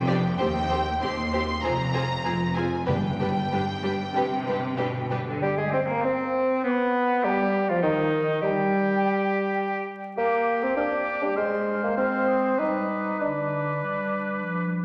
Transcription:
0.00 0.31 F1 medium
0.00 0.32 F2 medium
0.00 0.37 G5 medium
0.07 0.17 B3 medium
0.07 0.17 D4 medium
0.07 0.15 G4 medium
0.07 0.15 D5 medium
0.38 0.95 D#2 medium
0.38 0.48 C4 medium
0.38 0.46 G4 medium
0.38 0.48 G4 medium
0.38 0.46 C5 medium
0.38 1.01 G5 loud
0.70 0.80 C4 medium
0.70 0.78 G4 medium
0.70 0.80 G4 medium
0.70 0.79 C5 medium
1.02 1.56 D#2 medium
1.02 1.11 C4 medium
1.02 1.11 G4 medium
1.02 1.11 C5 medium
1.02 1.62 C6 medium
1.32 1.42 C4 soft
1.32 1.41 G4 medium
1.32 1.42 G4 medium
1.32 1.40 C5 medium
1.62 2.17 F1 medium
1.62 2.17 F2 medium
1.62 1.72 C4 medium
1.62 1.72 F4 medium
1.62 1.71 G#4 medium
1.62 1.72 C5 medium
1.62 2.55 A#5 loud
1.94 2.03 C4 soft
1.94 2.03 F4 medium
1.94 2.02 G#4 medium
1.94 2.02 C5 medium
2.24 2.80 F1 medium
2.24 2.80 F2 medium
2.24 2.33 C4 medium
2.24 2.33 F4 medium
2.24 2.32 G#4 medium
2.24 2.32 C5 soft
2.55 2.64 C4 soft
2.55 2.65 F4 soft
2.55 2.64 G#4 medium
2.55 2.64 C5 soft
2.55 2.87 G#5 medium
2.87 3.45 G1 medium
2.87 3.44 G2 medium
2.87 3.79 G2 medium
2.87 2.96 G3 medium
2.87 2.96 D4 medium
2.87 2.95 G4 medium
2.87 2.95 B4 medium
2.87 5.06 G5 medium
3.19 3.29 G3 soft
3.19 3.29 D4 medium
3.19 3.27 G4 soft
3.19 3.28 B4 soft
3.51 4.07 G1 medium
3.51 4.11 G2 medium
3.51 3.60 G3 medium
3.51 3.60 D4 soft
3.51 3.59 G4 soft
3.51 3.59 B4 soft
3.83 3.91 G3 soft
3.83 3.91 D4 soft
3.83 3.91 G4 soft
3.83 3.91 B4 medium
4.14 4.71 G1 medium
4.14 4.77 C3 medium
4.14 4.23 G3 soft
4.14 4.22 D4 medium
4.14 4.24 G4 medium
4.14 4.24 B4 medium
4.47 4.55 G3 soft
4.47 4.55 D4 soft
4.47 4.55 G4 soft
4.47 4.56 B4 medium
4.78 5.34 G1 medium
4.78 5.26 B2 medium
4.78 4.86 G3 soft
4.78 4.86 D4 soft
4.78 4.86 G4 medium
4.78 4.86 B4 soft
5.10 5.18 G3 soft
5.10 5.18 D4 medium
5.10 5.18 G4 soft
5.10 5.18 B4 soft
5.27 5.42 D3 medium
5.41 5.56 G3 medium
5.41 5.60 G3 medium
5.41 5.57 G4 medium
5.41 5.56 G5 soft
5.56 5.74 G#3 soft
5.56 5.73 G#3 soft
5.56 5.72 G#4 soft
5.56 5.74 G#5 soft
5.71 5.88 C4 soft
5.71 5.86 C4 soft
5.71 5.81 C4 medium
5.71 5.88 C5 soft
5.87 6.03 A#3 medium
5.87 6.04 A#3 soft
5.87 6.06 A#5 medium
5.91 6.04 A#3 soft
6.02 6.63 C4 medium
6.02 6.65 C4 medium
6.02 6.66 C4 medium
6.02 6.65 C5 medium
6.64 7.25 B3 medium
6.64 7.26 B3 medium
6.64 7.27 B3 medium
6.64 6.72 D6 medium
6.71 7.27 B5 medium
7.24 7.68 G3 medium
7.24 7.72 G3 medium
7.24 7.71 G4 medium
7.24 7.31 A#5 medium
7.30 7.70 G5 medium
7.69 7.85 F3 medium
7.69 7.83 F3 medium
7.69 7.82 F4 soft
7.69 7.82 F5 medium
7.82 8.42 D#3 medium
7.82 8.44 D#3 medium
7.82 8.41 D#4 medium
7.82 8.41 D#5 medium
8.42 9.89 G3 medium
8.42 9.86 G3 medium
8.42 9.86 G4 medium
8.42 8.48 A#5 medium
8.47 9.86 G5 medium
10.17 11.32 A#3 medium
10.17 10.64 A#3 medium
10.17 10.73 G4 medium
10.17 10.73 D6 soft
10.63 10.76 C4 medium
10.76 11.25 D4 medium
10.76 11.35 G4 soft
10.76 10.82 F6 medium
10.81 11.38 D6 medium
11.23 11.37 G3 medium
11.36 12.55 G#3 medium
11.36 11.81 G#3 medium
11.36 11.95 C5 soft
11.36 11.97 F6 soft
11.84 11.97 A#3 soft
11.96 12.61 C4 medium
11.96 12.60 C5 soft
11.96 12.29 F6 soft
12.27 12.60 D#6 soft
12.57 13.12 G3 soft
12.57 13.23 D#4 medium
12.57 13.19 B4 soft
12.57 13.20 D6 soft
13.19 13.85 D3 soft
13.19 14.75 D4 soft
13.19 14.71 B4 soft
13.19 14.71 D6 soft
13.83 14.43 G3 soft
14.42 14.84 F3 soft

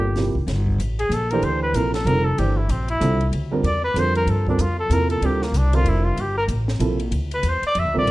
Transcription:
0.00 0.31 G1 medium
0.00 0.33 A#2 medium
0.00 0.32 G4 medium
0.16 0.34 C3 medium
0.16 0.34 F3 medium
0.16 0.34 A#3 medium
0.16 0.34 E4 medium
0.16 0.35 G4 medium
0.16 snare soft
0.16 open hi-hat soft
0.35 0.46 F1 medium
0.35 kick soft
0.47 0.78 G1 medium
0.47 snare soft
0.47 ride medium
0.67 kick medium
0.78 1.09 A1 medium
0.78 hi-hat pedal medium
0.78 ride medium
0.99 1.15 G#4 medium
0.99 ride soft
1.09 1.41 A#1 medium
1.09 hi-hat pedal soft
1.09 ride medium
1.14 1.33 A4 medium
1.31 1.73 E3 medium
1.31 1.73 A3 medium
1.31 1.73 D4 medium
1.31 1.73 G4 medium
1.31 1.46 A#4 medium
1.31 1.73 C5 medium
1.31 ride soft
1.42 1.73 D2 medium
1.42 1.62 C5 medium
1.42 ride medium
1.63 1.77 B4 medium
1.73 2.04 A#1 medium
1.73 1.92 C3 medium
1.73 1.92 F3 medium
1.73 1.92 A#3 medium
1.73 1.92 E4 medium
1.73 1.92 A4 medium
1.73 1.94 A#4 medium
1.73 hi-hat pedal medium
1.73 ride medium
1.94 2.08 A4 medium
1.94 snare medium
1.94 ride soft
2.05 2.36 F1 loud
2.05 2.23 D3 medium
2.05 2.23 G3 medium
2.05 2.23 C4 medium
2.05 2.24 F4 medium
2.05 2.24 A4 medium
2.05 2.26 A#4 loud
2.05 ride medium
2.25 2.40 A4 medium
2.38 2.68 G1 medium
2.38 2.55 E3 medium
2.38 2.56 A3 medium
2.38 2.56 D4 soft
2.38 2.59 G4 medium
2.38 2.56 G4 medium
2.38 2.56 C5 medium
2.38 ride medium
2.57 2.72 E4 medium
2.69 3.00 A#1 medium
2.69 2.89 C4 medium
2.69 hi-hat pedal soft
2.69 ride medium
2.88 3.30 E4 loud
2.88 ride soft
3.00 3.31 C2 loud
3.00 3.18 D3 medium
3.00 3.18 G3 medium
3.00 3.18 C4 medium
3.00 3.18 F4 medium
3.00 3.18 A4 medium
3.00 hi-hat pedal medium
3.00 ride medium
3.21 ride soft
3.32 3.62 D2 medium
3.32 ride medium
3.51 3.62 D3 medium
3.51 3.63 G3 medium
3.51 3.63 C4 medium
3.51 3.63 F4 medium
3.51 3.63 A#4 medium
3.63 3.94 E2 medium
3.63 3.83 D5 medium
3.63 ride medium
3.84 4.01 B4 loud
3.94 4.26 F2 medium
3.94 4.42 D3 medium
3.94 4.43 G3 medium
3.94 4.43 C4 medium
3.94 4.43 F4 medium
3.94 4.43 A#4 medium
3.94 hi-hat pedal medium
3.94 ride medium
3.99 4.16 C5 loud
4.15 4.32 A#4 medium
4.15 ride soft
4.26 4.57 G2 medium
4.26 4.48 A4 medium
4.26 ride medium
4.47 4.58 D3 medium
4.47 4.58 G3 medium
4.47 4.59 C4 medium
4.47 4.62 D4 medium
4.47 4.59 F4 medium
4.47 4.59 A#4 medium
4.47 kick medium
4.58 4.89 F2 medium
4.58 4.79 F4 medium
4.58 hi-hat pedal medium
4.58 ride medium
4.80 4.95 A4 medium
4.90 5.21 E2 medium
4.90 5.38 C3 medium
4.90 5.38 A#3 medium
4.90 5.38 E4 medium
4.90 5.22 F4 medium
4.90 5.38 A4 medium
4.90 5.10 A#4 medium
4.90 hi-hat pedal medium
4.90 ride medium
5.10 5.27 A4 medium
5.10 ride soft
5.21 5.51 D2 medium
5.21 5.40 D3 medium
5.21 5.40 G3 medium
5.21 5.40 C4 medium
5.21 5.40 F4 medium
5.21 5.40 A#4 medium
5.21 ride medium
5.26 5.45 G4 medium
5.42 5.59 A#3 medium
5.42 snare soft
5.52 5.83 C2 medium
5.52 hi-hat pedal medium
5.52 ride medium
5.57 5.77 D4 medium
5.73 6.15 D3 medium
5.73 6.15 G3 medium
5.73 6.15 C4 medium
5.73 6.15 F4 medium
5.73 5.91 F4 loud
5.73 6.15 A#4 medium
5.73 ride medium
5.84 6.15 F1 medium
5.84 ride medium
5.89 6.06 E4 medium
6.05 6.23 F4 medium
6.17 6.47 G1 medium
6.17 ride medium
6.21 6.37 G4 medium
6.38 6.45 A#4 medium
6.48 6.79 A1 medium
6.48 hi-hat pedal medium
6.48 ride medium
6.68 snare soft
6.80 7.11 A#1 medium
6.80 6.98 C3 medium
6.80 6.98 F3 medium
6.80 6.98 A#3 medium
6.80 6.98 E4 medium
6.80 6.98 A4 medium
6.80 hi-hat pedal medium
6.80 ride medium
7.00 ride soft
7.11 7.42 D2 medium
7.11 ride medium
7.31 7.51 B4 medium
7.31 ride soft
7.43 7.61 E2 medium
7.43 hi-hat pedal soft
7.43 ride medium
7.49 7.66 C5 medium
7.62 muted upright bass stroke soft
7.62 ride medium
7.67 7.81 D5 loud
7.75 7.85 F2 medium
7.75 ride medium
7.79 7.96 E5 loud
7.85 7.95 D2 medium
7.94 8.05 A#1 medium
7.94 8.11 D3 medium
7.94 8.11 G3 medium
7.94 8.11 C4 medium
7.94 8.11 F4 medium
7.94 8.11 A#4 medium
7.99 8.11 D5 loud
8.05 8.11 D2 medium
8.05 ride medium

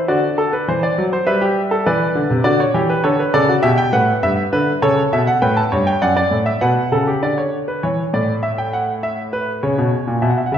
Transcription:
0.08 0.66 D3 medium
0.08 0.27 F#4 medium
0.08 0.82 D5 medium
0.38 0.53 A4 medium
0.53 0.68 B4 medium
0.68 0.87 E3 medium
0.68 0.83 C5 medium
0.83 1.02 D5 medium
0.98 1.17 F#3 medium
1.13 1.27 C5 medium
1.27 1.85 G3 medium
1.27 1.42 B4 medium
1.27 1.84 E5 medium
1.41 1.60 G4 medium
1.71 1.86 A4 medium
1.86 2.05 E3 medium
1.86 2.44 B4 medium
1.86 2.43 D5 medium
2.15 2.30 D3 medium
2.31 2.45 C3 medium
2.44 2.63 D3 medium
2.44 2.63 F#4 medium
2.44 2.59 D5 medium
2.60 2.79 C#5 medium
2.74 2.93 E3 medium
2.74 2.93 G4 medium
2.90 3.04 B4 medium
3.04 3.23 D3 medium
3.04 3.19 A4 medium
3.04 3.22 C#5 medium
3.19 3.34 B4 medium
3.34 3.52 C#3 medium
3.34 3.49 A4 medium
3.34 3.52 D5 medium
3.48 3.63 F#4 medium
3.63 3.82 B2 medium
3.63 3.82 G4 medium
3.63 3.78 E5 loud
3.78 3.93 G5 medium
3.93 4.11 A2 medium
3.93 4.51 B4 medium
3.93 4.12 F#5 medium
4.23 4.42 G2 medium
4.23 4.42 E5 medium
4.53 4.71 D3 medium
4.53 4.71 B4 medium
4.82 5.01 C#3 medium
4.82 5.41 A4 medium
4.82 5.01 C#5 medium
5.13 5.31 B2 medium
5.13 5.27 E5 medium
5.27 5.42 F#5 medium
5.42 5.61 A2 medium
5.42 5.61 B4 medium
5.42 5.57 G5 medium
5.57 5.75 A5 medium
5.72 5.91 G2 medium
5.72 5.91 C#5 medium
5.87 6.02 G5 medium
6.02 6.21 F#2 medium
6.02 6.15 D5 medium
6.02 6.17 F#5 medium
6.17 6.35 D5 medium
6.31 6.50 A2 medium
6.46 6.61 E5 medium
6.61 6.80 B2 medium
6.61 6.80 B4 medium
6.61 7.21 F#5 medium
6.92 7.11 C#3 medium
6.92 7.07 A4 medium
7.07 7.22 G4 medium
7.23 7.81 D3 medium
7.23 7.38 D5 medium
7.38 7.57 C#5 medium
7.68 7.83 B4 medium
7.83 8.02 E3 medium
7.83 8.02 C#5 medium
8.13 9.58 A2 medium
8.13 8.32 D5 medium
8.43 8.57 E5 medium
8.58 8.73 G5 medium
8.73 8.92 F#5 medium
9.03 9.22 E5 medium
9.33 9.51 B4 medium
9.63 9.77 C#3 medium
9.63 10.20 C#5 medium
9.78 9.96 B2 medium
10.07 10.21 A#2 medium
10.22 10.40 B2 medium
10.22 10.30 E5 medium
10.30 10.38 F#5 medium
10.38 10.46 E5 soft
10.46 10.54 F#5 medium
10.52 10.58 C#3 medium
10.52 10.58 E5 medium

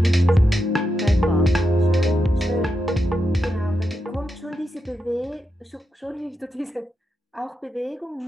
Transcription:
0.00 0.12 F2 medium
0.00 6.70 G#3 medium
0.00 6.70 D#4 medium
0.00 6.70 F4 medium
0.00 6.70 C5 medium
0.05 closed hi-hat soft
0.13 0.35 F2 loud
0.13 closed hi-hat medium
0.29 low woodblock medium
0.37 0.59 G#2 loud
0.37 kick loud
0.52 closed hi-hat medium
0.75 cross-stick loud
0.99 closed hi-hat soft
1.07 2.04 F2 medium
1.07 kick loud
1.07 closed hi-hat medium
1.23 low woodblock medium
1.46 kick loud
1.46 closed hi-hat medium
1.55 cross-stick loud
1.55 closed hi-hat medium
1.94 closed hi-hat soft
2.02 2.24 D#2 medium
2.02 closed hi-hat medium
2.25 2.95 F2 medium
2.25 kick loud
2.41 closed hi-hat medium
2.64 kick medium
2.64 cross-stick loud
2.88 closed hi-hat soft
2.88 low woodblock medium
2.96 3.89 F2 medium
2.96 kick loud
2.96 closed hi-hat medium
3.12 low woodblock medium
3.35 kick loud
3.35 closed hi-hat medium
3.44 cross-stick loud
3.44 closed hi-hat medium
3.82 closed hi-hat soft
3.91 closed hi-hat medium
4.06 low woodblock soft
4.14 kick loud
4.29 closed hi-hat medium
4.53 cross-stick loud
4.76 closed hi-hat soft
4.85 5.78 F2 medium
4.85 kick loud
4.85 closed hi-hat medium
5.00 low woodblock medium
5.24 kick loud
5.24 closed hi-hat medium
5.33 cross-stick loud
5.33 closed hi-hat medium
5.71 closed hi-hat soft
5.80 closed hi-hat medium
6.04 6.26 G#2 medium
6.04 kick loud
6.18 closed hi-hat soft
6.26 6.73 G#2 medium
6.42 kick medium
6.42 cross-stick loud
6.66 closed hi-hat soft
6.66 low woodblock medium

